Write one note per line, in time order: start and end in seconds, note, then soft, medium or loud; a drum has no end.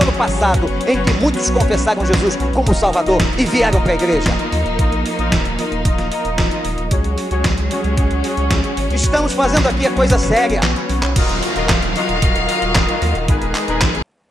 0.00 0.13 C#2 loud
0.00 2.62 F#3 medium
0.00 0.52 G#3 medium
0.00 0.11 C#4 medium
0.00 2.62 C#4 medium
0.00 0.11 F#4 medium
0.00 0.11 G#4 medium
0.00 0.11 C#5 loud
0.00 kick loud
0.00 snare loud
0.00 closed hi-hat medium
0.14 0.51 C#4 medium
0.14 0.51 F#4 medium
0.14 0.51 G#4 medium
0.14 0.51 C#5 medium
0.14 closed hi-hat soft
0.28 0.40 G#1 loud
0.28 closed hi-hat medium
0.41 0.53 C#2 medium
0.41 closed hi-hat soft
0.54 0.66 B1 loud
0.54 2.64 B3 medium
0.54 0.91 C#4 medium
0.54 0.91 F#4 medium
0.54 0.91 B4 medium
0.54 0.91 C#5 medium
0.54 kick loud
0.54 closed hi-hat medium
0.67 0.79 F#1 medium
0.67 closed hi-hat soft
0.81 closed hi-hat medium
0.94 1.06 F#1 medium
0.94 1.07 C#4 medium
0.94 1.07 F#4 medium
0.94 1.07 B4 medium
0.94 1.07 C#5 loud
0.94 closed hi-hat soft
1.07 1.19 B1 loud
1.07 kick loud
1.07 snare loud
1.07 closed hi-hat medium
1.21 1.32 B1 medium
1.21 closed hi-hat soft
1.34 1.57 C#4 medium
1.34 1.57 F#4 medium
1.34 1.57 B4 medium
1.34 1.57 C#5 loud
1.34 closed hi-hat medium
1.47 1.59 B1 medium
1.47 closed hi-hat soft
1.60 1.72 B1 loud
1.60 1.84 C#4 medium
1.60 1.84 F#4 medium
1.60 1.84 B4 medium
1.60 1.84 C#5 medium
1.60 kick loud
1.60 closed hi-hat medium
1.74 1.86 B1 medium
1.74 snare soft
1.74 closed hi-hat soft
2.00 2.12 B1 medium
2.00 2.24 C#4 medium
2.00 2.24 F#4 medium
2.00 2.24 B4 medium
2.00 2.24 C#5 medium
2.00 closed hi-hat soft
2.13 2.25 B1 loud
2.13 kick loud
2.13 snare loud
2.13 closed hi-hat medium
2.27 2.38 C#4 medium
2.27 2.38 F#4 medium
2.27 2.38 B4 medium
2.27 2.38 C#5 medium
2.27 closed hi-hat soft
2.40 2.52 B1 medium
2.40 2.53 C#4 medium
2.40 2.53 F#4 medium
2.40 2.53 B4 medium
2.40 2.53 C#5 medium
2.40 closed hi-hat medium
2.53 2.65 B1 medium
2.53 closed hi-hat soft
2.66 2.78 D#1 loud
2.66 6.87 F3 medium
2.66 6.87 A#3 medium
2.66 6.87 D#4 medium
2.66 3.03 D#4 medium
2.66 3.03 F4 medium
2.66 3.03 A#4 medium
2.66 3.03 D#5 medium
2.66 kick loud
2.66 closed hi-hat medium
2.80 2.92 D#1 medium
2.80 closed hi-hat soft
2.93 open hi-hat loud
3.06 3.18 D#1 medium
3.06 3.20 D#4 medium
3.06 3.20 F4 medium
3.06 3.20 A#4 medium
3.06 3.20 D#5 loud
3.06 closed hi-hat soft
3.20 3.32 D#1 loud
3.20 kick loud
3.20 snare loud
3.20 closed hi-hat medium
3.33 3.45 D#1 medium
3.33 closed hi-hat soft
3.46 3.70 D#4 medium
3.46 3.70 F4 medium
3.46 3.70 A#4 medium
3.46 3.70 D#5 medium
3.46 open hi-hat loud
3.60 3.71 D#1 medium
3.60 closed hi-hat soft
3.73 3.85 D#1 loud
3.73 3.96 D#4 medium
3.73 3.96 F4 medium
3.73 3.96 A#4 medium
3.73 3.96 D#5 medium
3.73 kick loud
3.73 closed hi-hat medium
3.86 3.98 D#1 medium
3.86 closed hi-hat soft
3.99 4.36 D#4 medium
3.99 4.36 F4 medium
3.99 4.36 A#4 medium
3.99 4.36 D#5 loud
3.99 open hi-hat loud
4.13 4.25 D#1 medium
4.13 closed hi-hat soft
4.26 4.38 D#1 loud
4.26 kick medium
4.26 snare loud
4.26 closed hi-hat medium
4.39 4.76 D#4 medium
4.39 4.76 F4 medium
4.39 4.76 A#4 medium
4.39 4.76 D#5 medium
4.39 closed hi-hat soft
4.52 4.64 D#2 medium
4.52 open hi-hat loud
4.66 4.78 D#1 medium
4.66 closed hi-hat soft
4.79 4.91 A#1 loud
4.79 5.16 D#4 medium
4.79 5.16 F4 medium
4.79 5.16 A#4 medium
4.79 5.16 D#5 medium
4.79 kick loud
4.79 closed hi-hat medium
4.92 5.04 A#1 medium
4.92 closed hi-hat soft
5.06 open hi-hat loud
5.19 5.31 A#1 medium
5.19 5.32 D#4 medium
5.19 5.32 F4 medium
5.19 5.32 A#4 medium
5.19 5.32 D#5 loud
5.19 closed hi-hat soft
5.32 5.44 D#1 medium
5.32 kick loud
5.32 snare loud
5.32 closed hi-hat medium
5.45 5.57 D#1 medium
5.45 closed hi-hat soft
5.58 5.82 D#4 medium
5.58 5.82 F4 medium
5.58 5.82 A#4 medium
5.58 5.82 D#5 loud
5.58 open hi-hat loud
5.72 5.84 D#1 medium
5.72 closed hi-hat soft
5.85 5.97 D#1 loud
5.85 6.08 D#4 medium
5.85 6.08 F4 medium
5.85 6.08 A#4 medium
5.85 6.08 D#5 medium
5.85 kick loud
5.85 closed hi-hat medium
5.98 6.10 D#1 medium
5.98 snare soft
5.98 closed hi-hat soft
6.12 6.48 D#4 medium
6.12 6.48 F4 medium
6.12 6.48 A#4 medium
6.12 6.48 D#5 loud
6.12 open hi-hat loud
6.25 6.37 D#1 medium
6.25 closed hi-hat soft
6.38 6.50 D#1 loud
6.38 kick medium
6.38 snare loud
6.38 open hi-hat medium
6.51 6.88 D#4 medium
6.51 6.88 F4 medium
6.51 6.88 A#4 medium
6.51 6.88 D#5 medium
6.51 closed hi-hat soft
6.65 6.77 D#1 medium
6.65 open hi-hat loud
6.78 6.90 D#1 medium
6.78 closed hi-hat soft
6.91 7.03 C#2 loud
6.91 9.02 F#3 medium
6.91 9.02 G#3 medium
6.91 7.28 C#4 medium
6.91 11.12 C#4 medium
6.91 7.28 F#4 medium
6.91 7.28 G#4 medium
6.91 7.28 C#5 medium
6.91 kick loud
6.91 closed hi-hat medium
7.04 7.17 C#2 medium
7.04 closed hi-hat soft
7.18 open hi-hat loud
7.31 7.43 C#2 medium
7.31 7.45 C#4 medium
7.31 7.45 F#4 medium
7.31 7.45 G#4 medium
7.31 7.45 C#5 loud
7.31 closed hi-hat soft
7.44 7.56 C#2 loud
7.44 kick medium
7.44 snare loud
7.44 closed hi-hat medium
7.58 7.70 C#2 medium
7.58 closed hi-hat soft
7.71 7.94 C#4 medium
7.71 7.94 F#4 medium
7.71 7.94 G#4 medium
7.71 7.94 C#5 loud
7.71 open hi-hat loud
7.84 7.96 C#2 medium
7.84 closed hi-hat soft
7.97 8.09 C#2 loud
7.97 8.21 C#4 medium
7.97 8.21 F#4 medium
7.97 8.21 G#4 medium
7.97 8.21 C#5 medium
7.97 kick loud
7.97 closed hi-hat medium
8.11 8.23 C#2 medium
8.11 closed hi-hat soft
8.24 8.61 C#4 medium
8.24 8.61 F#4 medium
8.24 8.61 G#4 medium
8.24 8.61 C#5 loud
8.24 open hi-hat loud
8.37 8.49 C#2 medium
8.37 closed hi-hat soft
8.51 8.63 C#2 loud
8.51 kick loud
8.51 snare loud
8.51 closed hi-hat medium
8.64 9.00 C#4 medium
8.64 9.01 F#4 medium
8.64 9.00 G#4 medium
8.64 9.01 C#5 medium
8.64 closed hi-hat soft
8.77 8.89 G#1 medium
8.77 open hi-hat loud
8.90 9.02 C#2 medium
8.90 closed hi-hat soft
9.04 9.16 B1 loud
9.04 11.14 F#3 medium
9.04 11.14 B3 medium
9.04 9.40 C#4 medium
9.04 9.40 F#4 medium
9.04 9.40 B4 medium
9.04 9.40 C#5 medium
9.04 kick loud
9.04 closed hi-hat medium
9.17 9.29 F#1 medium
9.17 closed hi-hat soft
9.30 open hi-hat loud
9.43 9.55 F#1 medium
9.43 9.57 C#4 medium
9.43 9.57 F#4 medium
9.43 9.57 B4 medium
9.43 9.57 C#5 loud
9.43 closed hi-hat soft
9.57 9.69 B1 loud
9.57 kick medium
9.57 snare loud
9.57 closed hi-hat medium
9.70 9.82 B1 medium
9.70 closed hi-hat soft
9.83 10.07 C#4 medium
9.83 10.07 F#4 medium
9.83 10.07 B4 medium
9.83 10.07 C#5 medium
9.83 open hi-hat loud
9.97 10.09 B1 medium
9.97 closed hi-hat soft
10.10 10.22 F#1 loud
10.10 10.33 C#4 medium
10.10 10.33 F#4 medium
10.10 10.33 B4 medium
10.10 10.33 C#5 medium
10.10 kick loud
10.10 closed hi-hat loud
10.23 10.35 F#1 medium
10.23 snare soft
10.23 closed hi-hat soft
10.36 10.73 C#4 medium
10.36 10.73 F#4 medium
10.36 10.73 B4 medium
10.36 10.73 C#5 loud
10.36 open hi-hat loud
10.50 10.62 F#1 medium
10.50 closed hi-hat soft
10.63 10.75 B1 loud
10.63 snare loud
10.63 clap loud
10.63 open hi-hat medium
10.76 11.13 C#4 medium
10.76 11.13 F#4 medium
10.76 11.13 B4 medium
10.76 11.13 C#5 medium
10.76 closed hi-hat soft
10.89 11.01 B1 medium
10.89 open hi-hat loud
11.03 11.15 B1 medium
11.03 clap medium
11.03 closed hi-hat soft
11.16 11.28 D#1 loud
11.16 14.03 D#3 medium
11.16 13.26 F#3 medium
11.16 11.53 F4 medium
11.16 11.53 F#4 medium
11.16 11.53 A#4 medium
11.16 11.53 D#5 medium
11.16 13.26 F5 medium
11.16 kick loud
11.16 closed hi-hat loud
11.16 crash loud
11.16 downlifter medium
11.29 11.41 D#1 medium
11.29 closed hi-hat soft
11.43 open hi-hat loud
11.56 11.68 D#1 medium
11.56 11.69 F4 loud
11.56 11.69 F#4 medium
11.56 11.69 A#4 medium
11.56 11.69 D#5 loud
11.56 closed hi-hat soft
11.69 11.81 D#1 loud
11.69 kick loud
11.69 snare loud
11.69 clap medium
11.69 closed hi-hat medium
11.82 11.94 D#1 medium
11.82 closed hi-hat soft
11.96 12.19 F4 medium
11.96 12.19 F#4 medium
11.96 12.19 A#4 medium
11.96 12.19 D#5 loud
11.96 open hi-hat loud
12.09 12.21 D#1 medium
12.09 closed hi-hat soft
12.22 12.34 D#1 loud
12.22 12.46 F4 medium
12.22 12.46 F#4 medium
12.22 12.46 A#4 medium
12.22 12.46 D#5 medium
12.22 kick loud
12.22 closed hi-hat loud
12.36 12.48 D#1 medium
12.36 closed hi-hat soft
12.49 12.85 F4 medium
12.49 12.85 F#4 medium
12.49 12.85 A#4 medium
12.49 12.85 D#5 loud
12.49 open hi-hat loud
12.62 12.74 D#1 medium
12.62 closed hi-hat soft
12.75 12.87 D#1 loud
12.75 kick loud
12.75 snare loud
12.75 clap medium
12.75 closed hi-hat medium
12.89 13.25 F4 medium
12.89 13.25 F#4 medium
12.89 13.25 A#4 medium
12.89 13.25 D#5 medium
12.89 closed hi-hat soft
13.02 13.14 D#2 loud
13.02 open hi-hat loud
13.15 13.27 D#1 medium
13.15 closed hi-hat soft
13.28 13.40 G#1 loud
13.28 14.03 G#3 medium
13.28 14.03 B3 medium
13.28 13.65 D#4 medium
13.28 14.03 G#4 medium
13.28 13.65 G#4 medium
13.28 13.65 A#4 medium
13.28 13.65 B4 medium
13.28 kick loud
13.28 closed hi-hat medium
13.42 13.54 D#1 medium
13.42 closed hi-hat soft
13.55 clap medium
13.55 open hi-hat loud
13.68 13.80 D#1 medium
13.68 13.82 D#4 medium
13.68 13.82 G#4 medium
13.68 13.82 A#4 medium
13.68 13.82 B4 loud
13.68 closed hi-hat soft
13.81 13.93 G#1 loud
13.81 kick loud
13.81 snare loud
13.81 clap medium
13.81 closed hi-hat medium
13.95 14.03 G#1 medium
13.95 closed hi-hat soft